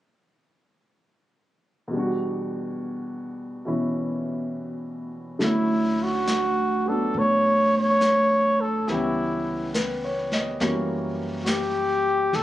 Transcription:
1.88 5.37 E2 soft
1.88 3.63 B2 soft
1.93 5.40 G3 soft
1.93 5.41 D4 soft
1.99 5.43 F#4 soft
3.65 5.39 B2 soft
3.65 5.40 E3 soft
3.65 5.40 C#4 soft
3.65 5.40 E4 soft
5.39 7.10 D2 medium
5.39 8.87 D3 soft
5.39 6.84 F#3 soft
5.39 8.88 A3 soft
5.39 8.89 C#4 soft
5.39 brush sweep soft
5.39 snare soft
5.44 6.05 E4 medium
5.44 8.89 E4 soft
6.03 6.90 F#4 medium
6.27 snare soft
6.27 hi-hat pedal soft
6.86 8.87 F#3 soft
6.86 8.88 B3 soft
6.86 8.89 D4 soft
6.86 7.20 A4 medium
7.14 8.83 A2 medium
7.14 brush sweep soft
7.18 7.75 C#5 medium
7.77 8.62 C#5 medium
8.01 snare soft
8.01 hi-hat pedal soft
8.61 8.91 A4 medium
8.87 10.56 C#2 medium
8.87 10.59 E3 soft
8.87 10.59 G3 soft
8.87 10.61 B3 soft
8.87 10.60 C#4 soft
8.87 9.75 E4 medium
8.87 brush sweep soft
8.87 snare soft
8.91 10.62 G4 soft
9.74 10.28 B4 soft
9.74 snare soft
9.74 hi-hat pedal soft
10.04 10.48 C#5 soft
10.32 10.77 D#5 soft
10.32 snare soft
10.60 12.29 F#2 medium
10.60 12.33 E3 soft
10.60 12.34 F#3 medium
10.60 12.33 G3 soft
10.60 12.33 A#3 soft
10.60 12.34 C#4 soft
10.60 brush sweep soft
10.60 snare soft
11.44 11.50 F#4 soft
11.44 12.37 G4 medium
11.44 snare soft
11.44 hi-hat pedal soft
12.33 12.42 B1 medium
12.33 12.42 A4 medium
12.33 brush sweep soft
12.33 snare soft

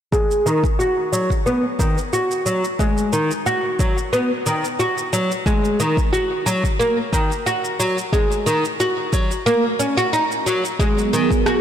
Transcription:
0.12 0.45 G#3 medium
0.12 kick loud
0.12 shaker soft
0.31 shaker soft
0.46 0.63 D#3 medium
0.46 shaker medium
0.64 kick medium
0.64 shaker soft
0.79 1.11 F#4 medium
0.79 shaker soft
1.13 1.30 F#3 medium
1.13 shaker medium
1.30 kick medium
1.30 shaker soft
1.46 1.63 B3 medium
1.46 shaker soft
1.79 1.96 D#3 medium
1.79 kick medium
1.79 shaker medium
1.98 shaker soft
2.13 2.45 F#4 medium
2.13 shaker soft
2.31 shaker soft
2.46 2.63 F#3 medium
2.46 shaker medium
2.64 shaker soft
2.79 3.11 G#3 medium
2.79 kick loud
2.79 shaker soft
2.98 shaker soft
3.13 3.30 D#3 medium
3.13 shaker medium
3.31 shaker soft
3.46 3.78 F#4 medium
3.46 shaker soft
3.79 3.96 F#3 medium
3.79 kick loud
3.79 shaker medium
3.98 shaker soft
4.13 4.30 B3 medium
4.13 shaker soft
4.46 4.63 D#3 medium
4.46 shaker medium
4.65 shaker soft
4.80 5.11 F#4 medium
4.80 shaker soft
4.98 shaker soft
5.13 5.30 F#3 medium
5.13 shaker medium
5.32 shaker soft
5.46 5.78 G#3 medium
5.46 kick loud
5.46 shaker soft
5.65 shaker soft
5.80 5.97 D#3 medium
5.80 shaker medium
5.97 kick medium
5.97 shaker soft
6.13 6.45 F#4 medium
6.13 shaker soft
6.46 6.63 F#3 medium
6.46 shaker medium
6.64 kick medium
6.64 shaker soft
6.79 6.96 A#3 medium
6.79 shaker soft
7.13 7.30 D#3 medium
7.13 kick medium
7.13 shaker medium
7.32 shaker soft
7.46 7.78 F#4 medium
7.46 shaker soft
7.65 shaker soft
7.80 7.97 F#3 medium
7.80 shaker medium
7.98 shaker soft
8.13 8.45 G#3 medium
8.13 kick loud
8.13 shaker soft
8.32 shaker soft
8.46 8.63 D#3 medium
8.46 shaker medium
8.65 shaker soft
8.80 9.12 F#4 medium
8.80 shaker soft
9.13 9.30 F#3 medium
9.13 kick loud
9.13 shaker medium
9.31 shaker soft
9.46 9.63 A#3 medium
9.46 shaker soft
9.79 9.96 C#4 medium
9.79 shaker medium
9.97 10.06 F#4 medium
9.97 shaker soft
10.13 10.23 D#4 medium
10.13 shaker soft
10.32 shaker soft
10.46 10.62 F#3 medium
10.46 shaker medium
10.65 shaker soft
10.79 11.61 F#3 medium
10.79 11.11 G#3 medium
10.79 11.61 B3 medium
10.79 11.61 G#4 medium
10.79 11.61 A#4 medium
10.79 kick loud
10.79 shaker soft
10.98 shaker soft
11.13 11.30 D#3 medium
11.13 shaker medium
11.31 kick medium
11.31 shaker soft
11.46 11.61 F#4 medium
11.46 cross-stick medium
11.46 shaker soft

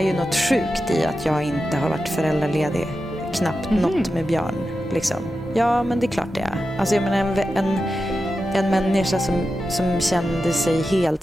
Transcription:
0.00 0.28 D2 medium
0.00 0.11 D3 soft
0.00 1.54 E3 soft
0.00 0.15 G3 medium
0.00 0.24 F4 soft
0.00 0.34 B4 medium
0.00 0.30 G5 medium
0.11 0.43 D3 soft
0.31 1.47 D2 soft
0.31 0.93 A4 medium
0.31 1.19 F5 medium
0.51 0.83 G3 soft
0.71 0.91 A3 soft
0.89 1.23 D3 soft
0.89 1.34 G3 soft
0.89 1.20 G4 medium
1.11 1.43 F4 soft
1.21 2.09 A4 soft
1.30 1.51 D3 soft
1.49 2.68 E2 soft
1.49 2.06 G3 soft
1.49 1.93 E5 medium
1.71 2.03 E3 soft
1.91 2.11 F3 soft
1.97 2.03 F5 medium
2.09 2.43 E3 soft
2.09 2.73 G3 soft
2.09 2.70 G4 soft
2.09 2.55 E5 medium
2.31 2.64 E4 soft
2.51 2.71 E3 soft
2.58 2.73 C5 soft
2.71 3.31 D2 soft
2.71 3.32 F3 soft
2.71 3.34 F4 soft
2.71 3.20 D5 medium
2.91 3.25 A3 soft
3.12 3.31 F4 soft
3.12 3.31 A4 soft
3.18 3.33 F5 soft
3.32 3.95 G2 soft
3.32 3.98 F3 soft
3.32 3.97 G4 soft
3.32 3.64 E5 soft
3.55 3.89 B3 soft
3.64 3.72 D5 soft
3.75 3.95 F4 soft
3.75 3.95 G4 soft
3.97 5.22 C2 soft
3.97 6.32 E3 soft
3.97 6.18 E4 soft
3.97 5.86 C5 medium
4.18 4.53 G2 soft
4.40 4.62 A2 soft
4.62 4.96 G2 soft
4.83 5.17 E4 soft
5.03 5.38 G2 soft
5.25 6.49 C2 soft
5.47 5.81 C4 soft
5.69 5.90 D4 soft
5.90 6.24 G2 soft
6.12 6.45 E4 soft
6.33 6.54 G2 soft
6.52 6.83 C2 soft
6.52 6.60 E3 soft
6.52 7.17 A4 medium
6.52 6.82 E5 medium
6.83 7.15 F3 soft
6.83 7.43 C4 soft
6.83 7.43 E4 soft
6.83 7.43 G4 soft
6.83 7.14 F5 medium
7.15 7.61 G3 medium
7.15 7.76 G4 soft
7.15 7.61 G5 medium
7.47 7.75 C4 soft
7.47 7.75 E4 soft
7.47 7.75 G4 soft
7.62 7.78 A3 medium
7.62 7.79 A5 medium
7.77 8.07 G2 soft
7.77 8.23 G3 medium
7.77 8.40 E5 medium
7.77 8.23 G5 medium
8.09 8.66 C4 soft
8.09 8.66 E4 soft
8.09 8.66 G4 soft
8.23 8.40 F3 medium
8.23 8.38 F5 medium
8.38 8.86 G3 medium
8.38 9.00 D5 medium
8.38 8.87 G5 medium
8.70 8.97 C4 soft
8.70 8.97 E4 soft
8.70 8.98 G4 soft
8.84 9.02 F3 medium
8.84 9.01 F5 medium
8.99 9.29 C2 soft
8.99 9.31 G3 medium
8.99 9.61 C5 medium
8.99 9.29 G5 medium
9.30 9.64 G3 soft
9.30 9.88 A3 soft
9.30 9.88 D4 soft
9.30 9.89 F4 soft
9.30 9.38 G5 medium
9.59 10.07 F3 soft
9.59 10.22 A4 soft
9.59 10.07 F5 medium
9.93 10.20 A3 soft
9.93 10.20 D4 soft
9.93 10.20 F4 soft
10.08 10.22 E3 soft
10.08 10.16 E5 medium
10.20 10.53 C2 soft
10.20 11.06 D3 soft
10.20 11.06 D5 medium
10.20 10.81 F5 medium
10.54 11.06 A3 soft
10.54 11.06 D4 soft
10.54 11.06 F4 soft
10.82 11.06 E5 medium

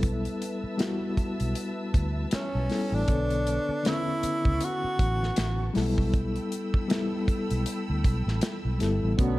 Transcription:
0.00 0.27 B1 medium
0.00 0.63 G3 medium
0.00 0.63 B3 medium
0.00 0.64 E4 medium
0.00 0.64 A4 medium
0.00 5.71 B4 medium
0.00 3.05 E5 medium
0.00 5.71 A5 medium
0.00 3.05 E6 medium
0.00 kick loud
0.00 closed hi-hat medium
0.25 closed hi-hat soft
0.42 closed hi-hat medium
0.64 muted fingered electric bass stroke soft
0.77 2.06 G3 medium
0.77 2.06 B3 medium
0.77 2.07 E4 medium
0.77 2.07 F#4 medium
0.77 snare medium
0.77 closed hi-hat medium
1.17 muted fingered electric bass stroke soft
1.17 kick medium
1.17 closed hi-hat medium
1.40 1.53 B1 medium
1.40 closed hi-hat medium
1.55 closed hi-hat medium
1.94 2.25 D2 medium
1.94 kick medium
1.94 closed hi-hat medium
2.31 2.96 C#4 medium
2.31 muted fingered electric bass stroke soft
2.31 snare loud
2.31 closed hi-hat medium
2.55 2.68 B1 medium
2.68 3.02 G3 medium
2.68 3.03 B3 medium
2.68 3.03 E4 medium
2.68 3.04 A4 medium
2.68 snare soft
2.68 open hi-hat medium
2.92 3.05 A1 medium
2.92 3.86 D4 medium
3.07 3.57 B1 loud
3.07 3.71 D3 medium
3.07 3.72 B3 medium
3.07 3.73 A4 medium
3.07 3.72 C#5 medium
3.07 5.73 C#6 medium
3.07 kick loud
3.07 closed hi-hat medium
3.30 closed hi-hat soft
3.47 closed hi-hat medium
3.69 muted fingered electric bass stroke soft
3.83 5.11 D3 medium
3.83 5.11 B3 medium
3.83 5.12 C#4 medium
3.83 5.13 E4 medium
3.83 snare loud
3.83 closed hi-hat medium
3.88 4.66 E4 loud
4.23 muted fingered electric bass stroke soft
4.23 closed hi-hat medium
4.45 4.58 C#2 medium
4.45 kick medium
4.61 5.77 F#4 loud
4.61 closed hi-hat medium
4.84 muted fingered electric bass stroke soft
4.99 5.30 A1 medium
4.99 kick medium
4.99 closed hi-hat medium
5.23 snare soft
5.36 5.69 A1 medium
5.36 snare loud
5.36 closed hi-hat medium
5.74 6.38 B1 medium
5.74 6.73 G3 medium
5.74 5.83 A3 medium
5.74 6.74 E4 medium
5.74 9.15 A4 medium
5.74 6.75 A4 loud
5.74 9.15 G5 medium
5.74 9.15 B5 medium
5.74 9.15 E6 medium
5.74 snare soft
5.74 open hi-hat medium
5.81 6.77 B3 medium
5.98 kick medium
6.14 kick loud
6.14 closed hi-hat medium
6.36 closed hi-hat soft
6.52 closed hi-hat medium
6.74 muted fingered electric bass stroke soft
6.74 kick medium
6.88 8.16 G3 medium
6.88 8.17 B3 medium
6.88 8.17 E4 medium
6.88 8.18 A4 medium
6.88 snare medium
6.88 closed hi-hat medium
7.28 muted fingered electric bass stroke soft
7.28 kick medium
7.28 closed hi-hat medium
7.50 7.64 B1 medium
7.50 closed hi-hat medium
7.66 closed hi-hat medium
7.90 8.02 D2 medium
8.04 8.22 B1 medium
8.04 kick medium
8.04 closed hi-hat medium
8.27 8.39 A1 medium
8.27 snare soft
8.41 snare loud
8.41 closed hi-hat medium
8.65 8.78 B1 medium
8.78 8.99 G1 medium
8.78 9.12 G3 medium
8.78 9.13 B3 medium
8.78 9.13 E4 medium
8.78 9.14 A4 medium
8.78 snare soft
8.78 closed hi-hat medium
9.03 9.16 A1 medium
9.17 9.38 B1 loud
9.17 9.38 D3 medium
9.17 9.38 F#3 medium
9.17 9.38 A3 medium
9.17 9.38 B3 medium
9.17 9.38 C#4 medium
9.17 9.38 F#4 medium
9.17 9.38 A4 medium
9.17 9.38 C#5 medium
9.17 9.38 B5 medium
9.17 9.38 C#6 medium
9.17 kick loud
9.17 closed hi-hat medium

